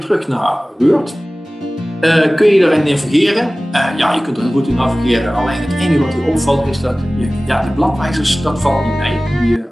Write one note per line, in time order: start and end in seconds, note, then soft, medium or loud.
0.80 1.13 A#2 medium
0.80 1.11 F3 medium
0.80 1.12 A#3 medium
0.80 1.12 D4 medium
0.80 1.13 F4 medium
1.12 1.44 F3 soft
1.12 1.44 A#3 soft
1.12 1.45 D4 soft
1.12 1.45 F4 soft
1.45 1.61 F3 soft
1.45 1.61 A#3 soft
1.45 1.60 D4 soft
1.45 1.59 F4 medium
1.61 1.77 A#3 soft
1.61 1.77 D4 soft
1.61 1.77 F4 soft
1.77 2.10 A#2 medium
1.77 2.09 F3 medium
1.77 2.09 A#3 medium
1.77 2.10 D4 medium
1.77 2.10 F4 medium
2.10 2.42 F3 soft
2.10 2.42 A#3 soft
2.10 2.43 D4 soft
2.10 2.43 F4 soft
2.43 2.59 F3 soft
2.43 2.59 A#3 medium
2.43 2.59 D4 soft
2.43 2.58 F4 medium
2.59 2.75 A#3 soft
2.59 2.76 D4 soft
2.59 2.75 F4 soft
2.75 3.07 F2 medium
2.75 3.08 C3 medium
2.75 3.07 F3 medium
2.75 3.07 G#3 medium
2.75 3.08 C4 medium
2.75 3.08 F4 medium
3.08 3.39 F3 soft
3.08 3.40 G#3 soft
3.08 3.40 C4 soft
3.08 3.41 F4 medium
3.40 3.56 F3 soft
3.40 3.56 G#3 medium
3.40 3.56 C4 medium
3.40 3.55 F4 medium
3.56 3.72 F3 soft
3.56 3.73 G#3 soft
3.56 3.72 C4 soft
3.56 3.73 F4 soft
3.73 4.05 F2 medium
3.73 4.05 C3 medium
3.73 4.04 F3 medium
3.73 4.05 G#3 medium
3.73 4.06 C4 medium
3.73 4.06 F4 medium
4.05 4.37 F3 soft
4.05 4.37 G#3 soft
4.05 4.38 C4 medium
4.05 4.38 F4 medium
4.38 4.54 F3 soft
4.38 4.54 G#3 medium
4.38 4.53 C4 medium
4.38 4.52 F4 medium
4.54 4.69 F3 soft
4.54 4.70 G#3 soft
4.54 4.70 C4 soft
4.54 4.70 F4 soft
4.70 5.64 A#1 medium
4.70 5.03 A#2 medium
4.70 5.03 F3 medium
4.70 5.02 A#3 medium
4.70 5.32 A#3 medium
4.70 5.02 D4 medium
4.70 5.01 F4 medium
5.02 5.33 A#3 soft
5.02 5.34 D4 soft
5.02 5.35 F4 soft
5.34 5.67 F3 soft
5.34 5.67 A#3 soft
5.34 5.67 D4 soft
5.34 5.66 D4 medium
5.34 5.66 F4 medium
5.67 6.29 F2 medium
5.67 6.01 A#2 soft
5.67 5.98 F3 soft
5.67 5.99 A#3 soft
5.67 6.02 D4 medium
5.67 6.00 D4 soft
5.67 6.00 F4 soft
5.99 6.32 F3 soft
5.99 6.33 A#3 soft
5.99 6.35 C4 medium
5.99 6.32 D4 soft
5.99 6.31 F4 soft
6.32 6.64 F#1 medium
6.32 6.68 A#3 medium
6.32 6.65 A#3 soft
6.32 6.65 D4 soft
6.32 6.65 F4 soft
6.65 7.59 F1 medium
6.65 6.98 F2 medium
6.65 6.98 C3 medium
6.65 6.98 F3 medium
6.65 6.97 G#3 medium
6.65 8.28 G#3 medium
6.65 6.97 C4 medium
6.65 6.96 F4 medium
6.97 7.28 F3 soft
6.97 7.29 G#3 soft
6.97 7.30 C4 soft
6.97 7.30 F4 soft
7.29 7.61 F3 soft
7.29 7.61 G#3 soft
7.29 7.61 C4 soft
7.29 7.61 F4 soft
7.62 8.25 C2 medium
7.62 7.96 F2 soft
7.62 7.96 C3 soft
7.62 7.94 F3 soft
7.62 7.95 G#3 soft
7.62 7.95 C4 medium
7.62 7.95 F4 medium
7.95 8.28 F3 medium
7.95 8.28 G#3 soft
7.95 8.27 C4 medium
7.95 8.27 F4 medium
8.27 8.59 F1 medium
8.27 8.60 F3 soft
8.27 8.60 G#3 soft
8.27 8.61 C4 soft
8.27 8.60 F4 soft
8.60 9.54 G1 medium
8.60 8.93 G3 medium
8.60 8.93 A#3 medium
8.60 9.28 D#4 medium
8.60 8.92 D#4 medium
8.60 8.91 G4 medium
8.93 9.24 A#3 soft
8.93 9.24 D#4 soft
8.93 9.25 G4 soft
9.24 9.56 G3 soft
9.24 9.56 A#3 soft
9.24 9.56 D#4 soft
9.24 9.56 F4 medium
9.24 9.56 G4 medium